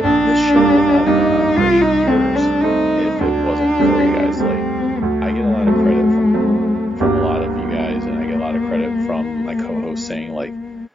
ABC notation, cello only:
X:1
M:6/8
L:1/16
Q:3/8=32
K:Gm
V:1 name="Cello"
D4 E2 F E C D E2 | D4 C2 A,6 | B,12 |]